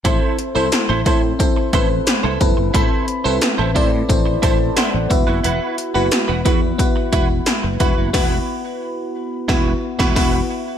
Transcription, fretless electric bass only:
X:1
M:4/4
L:1/16
Q:1/4=89
K:Ador
V:1 name="Fretless electric bass" clef=bass
A,,, z2 C,, z A,,, A,,2 z2 A,,,2 z C,, F,,, G,,, | A,,, z2 C,, z A,,, A,,2 A,,,2 A,,,2 z A,,, E,,, F,,, | E,,, z2 F,,, z E,,, E,,2 z2 E,,,2 z F,,, E,,, F,,, | E,,,2 z6 E,,,2 z E,,, E,,,2 z2 |]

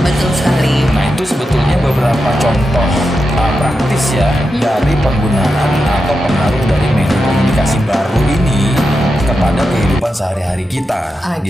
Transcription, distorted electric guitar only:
X:1
M:4/4
L:1/8
Q:1/4=144
K:Clyd
V:1 name="Distorted electric guitar" clef=bass
D,, D,, C,2 D,, z2 D,, | C,2 D,,2 C, =F,,2 D,, | D,, D,, C,2 D,, z2 D,, | C,2 D,,2 =F,,2 D,, A,, |
D,, D,, C,2 D,, z2 D,, | C,2 D,,2 C, =F,,2 D,, |]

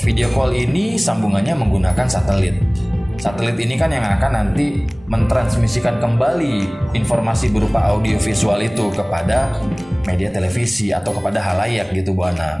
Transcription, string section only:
X:1
M:4/4
L:1/16
Q:"Swing 16ths" 1/4=93
K:Am
V:1 name="String section"
[A,,F,A,B,G]4 [A,,F,A,B,G]6- [A,,F,A,B,G] z [A,,F,A,B,G]2 [A,,F,A,B,G]2 | [A,,F,A,B,G]8- [A,,F,A,B,G] z2 [A,,F,A,B,G]3 z2 | [C,A,CG]4 [C,A,GB]6- [C,A,GB] z [C,A,B,G]2 [C,A,B,G]2 | [C,A,B,G]8- [C,A,B,G] z2 [C,A,B,G]3 z2 |]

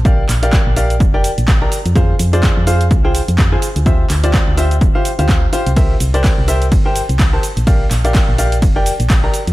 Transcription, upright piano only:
X:1
M:4/4
L:1/16
Q:"Swing 16ths" 1/4=126
K:Bblyd
V:1 name="Upright piano"
[GBdf] z2 [GBdf]3 [GBdf] z2 [GBdg] z3 [GBdb] z2 | [F_Acf] z2 [FAcd]3 [FAcf] z2 [FAcg] z3 [FAc_a] z2 | [FGce] z2 [FGcd]3 [FGce] z2 [FGcf] z [FGcf]2 z [FGcf] z | [GBce] z2 [GBcd]3 [GBce] z2 [GBcg] z3 [GBca] z2 |
[GBdf] z2 [GBdf]3 [GBdf] z2 [GBdg] z3 [GBdb] z2 |]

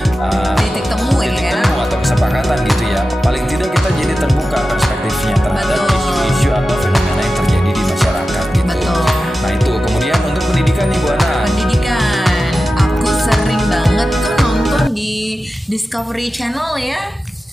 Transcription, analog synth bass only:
X:1
M:4/4
L:1/16
Q:1/4=113
K:Blyd
V:1 name="Analog synth bass" clef=bass
B,,,2 B,,, B,,, B,,, z B,,,2 B,,,2 B,,, z B,,,2 B,,, B,,, | B,,,2 B,,, F,,, B,,,2 B,,,2 F,,,2 B,,, z B,,,2 B,,, B,,, | F,,,2 F,,, F,,, F,,, z F,,,2 F,,,2 F,,, z F,,,2 F,,, F,,, | F,,,2 F,,, F,, F,,,2 F,,,2 F,,2 F,,, z F,,, z F,,, F,,, |
B,,,2 B,,, B,,, B,,, z B,,,2 B,,,2 B,,, z B,,,2 B,,, B,,, | B,,,2 B,,, F,,, B,,,2 B,,,2 F,,,2 B,,, z B,,,2 B,,, B,,, | G,,,2 G,,, G,,, G,,, z G,,,2 G,,,2 G,,, z G,,,2 G,,, G,,, |]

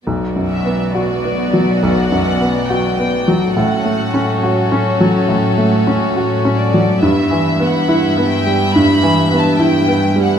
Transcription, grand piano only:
X:1
M:4/4
L:1/8
Q:1/4=70
K:Bm
V:1 name="Grand piano"
(3B,,, F,, B, (3F B, F, (3B,,, F,, B, (3F B, F, | (3A,, A, C (3F C F, (3A,, A, C (3F C F, | (3G,, E, B, (3E B, G, (3G,, E, B, (3E B, G, |]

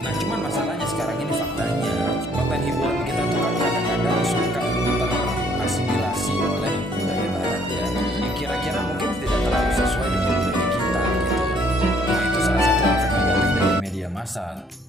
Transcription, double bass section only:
X:1
M:6/8
L:1/8
Q:3/8=78
K:Am
V:1 name="Double bass section" clef=bass
^G,,,3 G,,,3 | A,,,3 E,,,3 | [K:Bm] ^A,,,3 A,,,3 | B,,,3 F,,,3 |
G,,,3 F,,,3 | B,,,3 F,,,3 | B,,,3 F,,,3 | B,,,3 B,,,3 |
B,,,3 F,,,3 |]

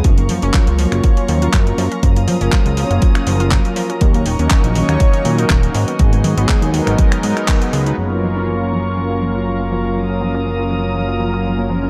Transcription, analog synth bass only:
X:1
M:4/4
L:1/16
Q:"Swing 16ths" 1/4=121
K:F#
V:1 name="Analog synth bass" clef=bass
F,,,2 F,, F,,, z C,,2 F,,, z2 D,,2 F,,2 F,, z | F,,,2 F,, F,,, z C,,2 F,,, z2 F,,,3 z3 | D,,2 D,,, D,, z A,,,2 D,, z2 A,,2 D,,,2 G,, z | G,,,2 G,, G,,, z D,,2 G,,, z2 G,, z3 C,,2 |
F,,,16- | F,,,16 |]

